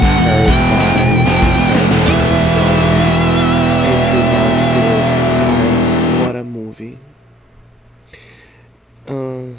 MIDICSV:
0, 0, Header, 1, 6, 480
1, 0, Start_track
1, 0, Key_signature, 1, "minor"
1, 0, Tempo, 630252
1, 1587, Time_signature, 4, 2, 24, 8
1, 1588, Tempo, 664452
1, 5995, End_track
2, 0, Start_track
2, 0, Title_t, "Lead electric guitar"
2, 0, Program_c, 0, 29
2, 0, Note_on_c, 0, 78, 91
2, 348, Note_off_c, 0, 78, 0
2, 351, Note_on_c, 0, 79, 88
2, 1295, Note_off_c, 0, 79, 0
2, 1572, Note_on_c, 0, 76, 86
2, 4047, Note_off_c, 0, 76, 0
2, 5995, End_track
3, 0, Start_track
3, 0, Title_t, "Distorted electric guitar"
3, 0, Program_c, 1, 30
3, 22, Note_on_c, 1, 43, 92
3, 24, Note_on_c, 1, 50, 107
3, 129, Note_off_c, 1, 43, 0
3, 132, Note_on_c, 1, 40, 68
3, 133, Note_off_c, 1, 50, 0
3, 136, Note_on_c, 1, 47, 73
3, 322, Note_off_c, 1, 40, 0
3, 325, Note_off_c, 1, 47, 0
3, 363, Note_on_c, 1, 40, 92
3, 370, Note_on_c, 1, 47, 96
3, 371, Note_on_c, 1, 52, 96
3, 597, Note_off_c, 1, 40, 0
3, 600, Note_off_c, 1, 47, 0
3, 601, Note_off_c, 1, 52, 0
3, 601, Note_on_c, 1, 41, 96
3, 606, Note_on_c, 1, 48, 109
3, 710, Note_off_c, 1, 48, 0
3, 711, Note_off_c, 1, 41, 0
3, 713, Note_on_c, 1, 47, 83
3, 714, Note_on_c, 1, 40, 73
3, 823, Note_off_c, 1, 40, 0
3, 825, Note_off_c, 1, 47, 0
3, 833, Note_on_c, 1, 40, 70
3, 834, Note_on_c, 1, 47, 74
3, 949, Note_off_c, 1, 40, 0
3, 952, Note_on_c, 1, 41, 91
3, 955, Note_off_c, 1, 47, 0
3, 958, Note_on_c, 1, 48, 97
3, 962, Note_on_c, 1, 53, 118
3, 1196, Note_off_c, 1, 41, 0
3, 1198, Note_off_c, 1, 48, 0
3, 1199, Note_on_c, 1, 40, 83
3, 1201, Note_on_c, 1, 47, 97
3, 1202, Note_off_c, 1, 53, 0
3, 1318, Note_off_c, 1, 40, 0
3, 1321, Note_on_c, 1, 41, 94
3, 1323, Note_off_c, 1, 47, 0
3, 1329, Note_on_c, 1, 48, 101
3, 1445, Note_off_c, 1, 41, 0
3, 1448, Note_on_c, 1, 40, 94
3, 1449, Note_off_c, 1, 48, 0
3, 1452, Note_on_c, 1, 47, 111
3, 1569, Note_off_c, 1, 47, 0
3, 1572, Note_on_c, 1, 52, 92
3, 1573, Note_off_c, 1, 40, 0
3, 1583, Note_on_c, 1, 55, 99
3, 1591, Note_on_c, 1, 59, 110
3, 1602, Note_on_c, 1, 64, 109
3, 4582, Note_off_c, 1, 52, 0
3, 4587, Note_off_c, 1, 55, 0
3, 4591, Note_off_c, 1, 59, 0
3, 4596, Note_off_c, 1, 64, 0
3, 5995, End_track
4, 0, Start_track
4, 0, Title_t, "Distorted electric guitar"
4, 0, Program_c, 2, 30
4, 1571, Note_on_c, 2, 40, 94
4, 1587, Note_on_c, 2, 47, 103
4, 4581, Note_off_c, 2, 40, 0
4, 4589, Note_off_c, 2, 47, 0
4, 5995, End_track
5, 0, Start_track
5, 0, Title_t, "Picked electric bass"
5, 0, Program_c, 3, 34
5, 20, Note_on_c, 3, 31, 96
5, 130, Note_off_c, 3, 31, 0
5, 138, Note_on_c, 3, 28, 81
5, 356, Note_off_c, 3, 28, 0
5, 368, Note_on_c, 3, 28, 103
5, 590, Note_off_c, 3, 28, 0
5, 601, Note_on_c, 3, 29, 102
5, 715, Note_off_c, 3, 29, 0
5, 723, Note_on_c, 3, 28, 81
5, 835, Note_off_c, 3, 28, 0
5, 840, Note_on_c, 3, 28, 81
5, 956, Note_off_c, 3, 28, 0
5, 962, Note_on_c, 3, 29, 97
5, 1193, Note_off_c, 3, 29, 0
5, 1200, Note_on_c, 3, 28, 100
5, 1321, Note_off_c, 3, 28, 0
5, 1324, Note_on_c, 3, 29, 98
5, 1446, Note_off_c, 3, 29, 0
5, 1455, Note_on_c, 3, 28, 95
5, 1572, Note_off_c, 3, 28, 0
5, 1576, Note_on_c, 3, 28, 96
5, 4555, Note_off_c, 3, 28, 0
5, 5995, End_track
6, 0, Start_track
6, 0, Title_t, "Drums"
6, 18, Note_on_c, 9, 36, 94
6, 94, Note_off_c, 9, 36, 0
6, 134, Note_on_c, 9, 52, 64
6, 210, Note_off_c, 9, 52, 0
6, 365, Note_on_c, 9, 36, 86
6, 441, Note_off_c, 9, 36, 0
6, 603, Note_on_c, 9, 38, 66
6, 679, Note_off_c, 9, 38, 0
6, 729, Note_on_c, 9, 38, 60
6, 805, Note_off_c, 9, 38, 0
6, 971, Note_on_c, 9, 38, 76
6, 1047, Note_off_c, 9, 38, 0
6, 1083, Note_on_c, 9, 36, 88
6, 1087, Note_on_c, 9, 38, 89
6, 1159, Note_off_c, 9, 36, 0
6, 1163, Note_off_c, 9, 38, 0
6, 1333, Note_on_c, 9, 38, 112
6, 1409, Note_off_c, 9, 38, 0
6, 1457, Note_on_c, 9, 38, 100
6, 1533, Note_off_c, 9, 38, 0
6, 1581, Note_on_c, 9, 43, 109
6, 1581, Note_on_c, 9, 53, 95
6, 1583, Note_on_c, 9, 38, 114
6, 1654, Note_off_c, 9, 43, 0
6, 1654, Note_off_c, 9, 53, 0
6, 1655, Note_off_c, 9, 38, 0
6, 5995, End_track
0, 0, End_of_file